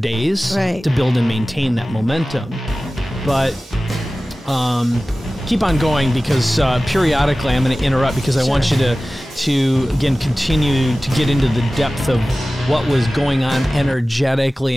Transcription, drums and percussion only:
2.68 kick, open hi-hat
2.98 kick
3.28 open hi-hat
3.73 kick
3.88 snare, open hi-hat
4.48 open hi-hat
5.09 kick, open hi-hat
5.68 kick, open hi-hat
6.29 snare, open hi-hat
6.59 kick
6.89 open hi-hat
7.19 kick
7.49 kick, open hi-hat
7.79 kick
8.09 open hi-hat
8.55 kick
8.69 snare, open hi-hat
9.17 snare
9.30 open hi-hat
9.90 kick, open hi-hat
10.50 kick, open hi-hat
11.10 snare, open hi-hat
11.40 kick
11.72 snare
12.00 mid tom
12.15 floor tom
12.30 kick, crash
12.90 crash
13.50 snare, crash
13.64 kick

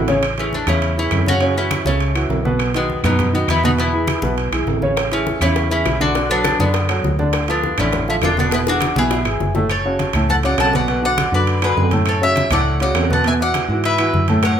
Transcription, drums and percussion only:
0.08 low bongo, high conga, high timbale
0.23 high conga, high timbale, claves
0.38 high conga, high timbale
0.53 high conga
0.67 high conga, low conga, high timbale, claves
0.82 high conga, high timbale
0.97 high conga
1.11 high conga, high timbale, low timbale, claves
1.26 high conga
1.41 high conga, high timbale
1.71 high conga, high timbale, claves
1.86 high conga
2.00 high conga, high timbale
2.15 high conga, high timbale, claves
2.30 high conga, low timbale
2.45 high conga
2.59 high conga, high timbale, claves
2.74 high conga, high timbale
2.90 high conga
3.04 high conga, low conga, high timbale, claves
3.19 high conga, low conga, high timbale
3.34 high conga
3.48 high conga, high timbale, claves
3.64 high conga
3.78 high conga, high timbale
3.93 high conga
4.07 high conga, high timbale, claves
4.22 high conga
4.37 high conga, high timbale
4.52 high conga, high timbale, claves
4.67 high conga, low timbale
4.82 high conga
4.97 high bongo, high conga, high timbale, claves
5.12 high bongo, high conga, high timbale
5.27 high bongo, high conga
5.41 high conga, low conga, high timbale, claves
5.56 high bongo, high timbale
5.71 high bongo, high conga
5.86 high bongo, low bongo, high conga, high timbale, claves
6.00 high bongo, high conga
6.15 high bongo, high conga, high timbale
6.30 high bongo, high conga
6.44 high bongo, high conga, high timbale, claves
6.60 high conga
6.74 high bongo, high conga, high timbale
6.89 high bongo, high conga, high timbale, claves
7.04 high bongo, low bongo, high conga
7.19 high bongo, high conga
7.33 high bongo, high conga, high timbale, claves
7.48 high bongo, high conga, high timbale
7.63 high bongo, high conga
7.78 high conga, low conga, high timbale, claves
7.93 high bongo, high conga, low conga, high timbale
8.08 high bongo, high conga
8.22 high bongo, low bongo, high conga, high timbale, low timbale, claves
8.37 high bongo, high conga
8.51 high bongo, high timbale
8.67 high bongo, high conga
8.81 high conga, high timbale, claves
8.96 high conga
9.11 low bongo, high conga, high timbale
9.25 high conga, high timbale, claves
9.40 low bongo, high conga
9.55 low bongo, high conga
9.70 high conga, high timbale, claves
9.85 high conga
9.99 high conga, high timbale
10.13 high conga, low conga, high timbale, claves
10.29 high conga, low conga
10.43 high conga, high timbale
10.58 high timbale, low timbale, claves
10.73 high conga
10.88 high conga, high timbale
11.03 high conga
11.18 high conga, high timbale, claves
11.33 high conga
11.47 high conga, high timbale
11.62 high conga, high timbale, claves
11.77 high conga, low timbale
11.91 high conga, high timbale
12.06 high timbale, claves
12.36 high conga, high timbale
12.51 high conga, low conga, high timbale, claves
12.67 high conga
12.80 high timbale
12.95 high conga, high timbale, low timbale, claves
13.10 high conga
13.24 high timbale
13.54 high conga, high timbale, claves
13.70 high conga
13.84 high conga, high timbale
13.98 high conga, high timbale, claves
14.14 high conga
14.28 high conga, high timbale
14.43 high bongo, high conga, high timbale, claves

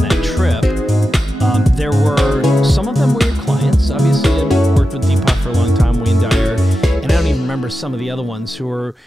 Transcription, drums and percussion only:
0.10 kick, snare, clap, closed hi-hat, tambourine, shaker
0.25 shaker
0.37 open hi-hat, shaker
0.50 shaker
0.63 kick, closed hi-hat, shaker
0.77 shaker
0.89 open hi-hat, shaker
1.02 shaker
1.14 kick, snare, clap, closed hi-hat, tambourine, shaker
1.28 shaker
1.40 open hi-hat, shaker
1.54 shaker
1.66 kick, closed hi-hat, shaker
1.80 shaker
1.92 open hi-hat, shaker
2.06 shaker
2.17 kick, snare, clap, closed hi-hat, tambourine, shaker
2.31 shaker
2.44 open hi-hat, shaker
2.57 shaker
2.70 kick, closed hi-hat, shaker
2.83 shaker
2.96 open hi-hat, shaker
3.09 shaker
3.21 kick, snare, clap, closed hi-hat, tambourine, shaker
3.35 shaker
3.47 open hi-hat, shaker
3.61 shaker
3.73 kick, closed hi-hat, shaker
3.87 shaker
3.99 open hi-hat, shaker
4.13 shaker
4.24 kick, snare, clap, closed hi-hat, tambourine, shaker
4.38 shaker
4.51 open hi-hat, shaker
4.64 shaker
4.76 kick, closed hi-hat, shaker
4.90 shaker
5.02 open hi-hat, shaker
5.16 shaker
5.28 kick, snare, clap, closed hi-hat, tambourine, shaker
5.42 shaker
5.54 open hi-hat, shaker
5.68 shaker
5.80 kick, closed hi-hat, shaker
5.94 shaker
6.06 open hi-hat, shaker
6.20 shaker
6.31 kick, snare, clap, closed hi-hat, tambourine, shaker
6.45 shaker
6.58 open hi-hat, shaker
6.71 shaker
6.83 kick, snare, tambourine
7.09 kick, crash, tambourine

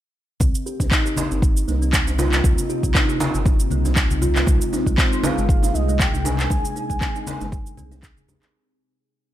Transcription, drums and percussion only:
0.40 kick, high conga, low conga, shaker
0.55 shaker
0.67 shaker
0.80 kick, djembe tone, shaker
0.91 kick, clap, shaker
1.06 shaker
1.16 djembe slap, high conga, djembe tone, shaker
1.31 shaker
1.42 kick, shaker
1.57 shaker
1.68 djembe tone, shaker
1.82 shaker
1.93 kick, clap, shaker
2.07 djembe tone, shaker
2.18 djembe slap, high conga, shaker
2.32 clap, djembe slap, shaker
2.44 kick, high conga, low conga, shaker
2.58 djembe tone, shaker
2.70 shaker
2.83 kick, shaker
2.95 kick, clap, djembe tone, shaker
3.09 shaker
3.20 djembe slap, high conga, shaker
3.34 shaker
3.45 kick, djembe tone, low conga, shaker
3.60 shaker
3.70 high conga, shaker
3.85 djembe tone, shaker
3.96 kick, clap, shaker
4.11 high conga, shaker
4.22 high conga, low conga, shaker
4.36 clap, djembe slap, djembe tone, shaker
4.47 kick, high conga, low conga, shaker
4.61 shaker
4.73 djembe tone, shaker
4.86 kick, shaker
4.98 kick, clap, shaker
5.13 shaker
5.23 djembe slap, high conga, djembe tone, shaker
5.38 shaker
5.49 kick, shaker
5.63 djembe tone, shaker
5.75 shaker
5.89 shaker
6.00 kick, clap, shaker
6.14 djembe tone, shaker
6.25 djembe slap, high conga, shaker
6.39 clap, djembe slap, shaker
6.50 kick, high conga, djembe tone, low conga, shaker
6.65 shaker
6.76 shaker
6.90 kick, shaker
7.01 kick, clap, djembe tone, shaker
7.16 shaker
7.27 djembe slap, high conga, shaker
7.41 djembe tone, shaker
7.52 kick, low conga, shaker
7.66 shaker
7.77 high conga, low conga, shaker
7.91 djembe tone, shaker
8.03 kick, clap, shaker
8.17 high conga, shaker
8.28 high conga, djembe tone, low conga, shaker
8.42 clap, djembe slap, shaker

